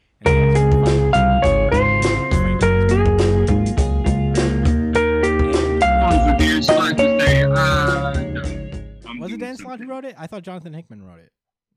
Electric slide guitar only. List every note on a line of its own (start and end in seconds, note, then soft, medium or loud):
0.26 0.56 A#4 medium
0.55 1.10 G#4 medium
1.13 1.44 F5 medium
1.42 1.71 C#5 medium
1.72 2.62 C5 medium
2.63 2.91 A#4 medium
2.91 3.45 G#4 medium
4.96 5.25 A#4 medium
5.23 5.83 G4 medium
5.82 6.36 F5 medium
6.69 6.77 D#5 medium
6.99 8.99 C#5 medium